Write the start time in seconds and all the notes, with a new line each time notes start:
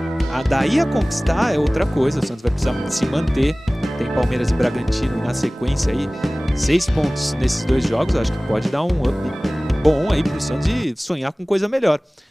Already playing: E2 E3 B3
0.11 E4
0.20 kick, crash
0.46 A1, kick
0.60 D2 D3 A3 D4, snare, open hi-hat
0.94 snare
1.01 A1, kick, open hi-hat
1.26 E2, kick
1.41 A1, snare, open hi-hat
1.67 A2 E3 A3 C4, kick
1.82 A1, kick, open hi-hat
2.06 C2
2.22 muted picked electric bass stroke, snare, open hi-hat
2.47 G1, kick
2.55 snare
2.62 G2 E3 A3 C4 G5, kick, open hi-hat
2.88 E5, muted picked electric bass stroke
3.02 D#2 D#5, snare, open hi-hat
3.27 D2 D5, kick
3.43 E5, kick, open hi-hat
3.68 A1 D5, kick
3.83 D2 D3 A3 D4 C5, snare, open hi-hat
4.09 C4 A4
4.16 snare
4.23 A1, kick, open hi-hat
4.48 E2 E3 A3 C4, kick
4.63 A1, snare, open hi-hat
4.88 A2, kick
5.03 A1, kick, open hi-hat
5.28 C2
5.43 muted picked electric bass stroke, snare, open hi-hat
5.68 G1, kick
5.83 G2 E3 A3 C4, kick, open hi-hat
6.08 muted picked electric bass stroke
6.13 E5
6.23 D#2, snare, open hi-hat
6.40 D5
6.48 D2 C5, kick
6.63 kick, crash
6.79 D5
6.88 A1, kick
7.03 D2 D3 A3 D4, snare, open hi-hat
7.32 D5
7.43 A1, kick, open hi-hat
7.59 C5
7.69 E2, kick
7.84 A1, snare, open hi-hat
8.08 A2 E3 A3 C4, kick
8.24 A1, kick, open hi-hat
8.49 C2
8.64 muted picked electric bass stroke, snare, open hi-hat
8.90 G1, kick
9.05 G2 E3 A3 C4, kick, open hi-hat
9.29 C#5 D5, muted picked electric bass stroke
9.44 D#2, snare, open hi-hat
9.48 E5
9.69 D2 C#5, kick
9.74 D5
9.84 E5, kick, open hi-hat
10.10 A1 D5, kick
10.24 D2 D3 A3 D4 E5, snare, open hi-hat
10.48 D#5
10.53 E5
10.65 A1 E3 A3 C4, kick, open hi-hat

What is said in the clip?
A daí a conquistar é outra coisa. O Santos vai precisar se manter. Tem Palmeiras e Bragantino na sequência aí seis pontos nesses dois jogos, acho que pode dar um up bom aí para o Santos e sonhar com coisa melhor.